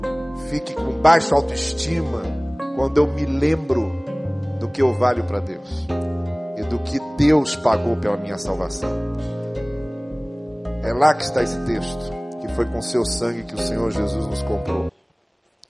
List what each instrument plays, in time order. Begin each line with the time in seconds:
Already playing: analog synth bass F1, fm electric piano G3 G#3 D#4, steel-string acoustic guitar G#3
0.03 steel-string acoustic guitar F3, fm electric piano C4 C5
0.77 analog synth bass C2, fm electric piano G3 G#3 A#3 D#4 A#4, steel-string acoustic guitar G#3 D#4 G4
1.13 steel-string acoustic guitar G#3, fm electric piano G#3 G#4
1.32 analog synth bass C#2
1.51 steel-string acoustic guitar D#4
1.87 analog synth bass D#2, steel-string acoustic guitar F4
2.06 steel-string acoustic guitar G4
2.24 analog synth bass C#2, steel-string acoustic guitar C#3, fm electric piano F3 B3 D#4
2.60 fm electric piano C#4 C#5
2.79 analog synth bass C#2
2.97 analog synth bass D#2, steel-string acoustic guitar D#3
3.70 analog synth bass F2, steel-string acoustic guitar C#4 G4 C5
4.06 fm electric piano C#3 F3 G3 C5, steel-string acoustic guitar C#4
4.25 analog synth bass G2
4.43 steel-string acoustic guitar G4
4.79 analog synth bass G2, steel-string acoustic guitar C5
5.16 analog synth bass F2, steel-string acoustic guitar G4
5.71 analog synth bass D#2
5.89 analog synth bass F2, fm electric piano F3 C4 G4 G#4 D#5, steel-string acoustic guitar F3, celesta G5
6.26 steel-string acoustic guitar G#3
6.62 analog synth bass D#2, steel-string acoustic guitar G#3 D#4 G4
7.00 celesta A#5
7.17 analog synth bass C2
7.23 celesta D#6
7.46 celesta F6
7.54 analog synth bass F2
7.72 analog synth bass F2, fm electric piano F3 C4 G4 G#4 D#5, steel-string acoustic guitar D#4
8.09 steel-string acoustic guitar G#3
8.45 analog synth bass G#1, steel-string acoustic guitar G#3 D#4 G4
8.82 analog synth bass A#1, fm electric piano A#2 F3 C#4 G#4 C5 D#5, steel-string acoustic guitar A#3
9.19 steel-string acoustic guitar D#4
9.55 analog synth bass G#1, steel-string acoustic guitar D#4 G#4 C#5
10.10 analog synth bass F1
10.47 analog synth bass A#1
10.65 analog synth bass A#1, steel-string acoustic guitar G#4, fm electric piano D#5
10.84 fm electric piano A#4 D#5
11.01 steel-string acoustic guitar D#4, fm electric piano C#5 G5 G#5
11.20 fm electric piano C5 F5
11.38 analog synth bass F1, fm electric piano F3 C4 G#4 D#5 G5, steel-string acoustic guitar F3
11.75 steel-string acoustic guitar F3
12.11 steel-string acoustic guitar G#3, celesta G5
12.48 analog synth bass C2, steel-string acoustic guitar G#3 D#4 G4
13.03 analog synth bass A#1
13.39 analog synth bass G#1
13.57 analog synth bass G#1, fm electric piano F3 C4 G4 G#4 D#5, steel-string acoustic guitar D#4
13.94 analog synth bass C#2, fm electric piano C#3 C#4 E4 B4 D#5, steel-string acoustic guitar C#3
14.02 fm electric piano F4
14.31 analog synth bass C#2, steel-string acoustic guitar B3 D#4 F4
14.67 analog synth bass E2, fm electric piano E3 C4 G4 A#4 C#5, steel-string acoustic guitar E3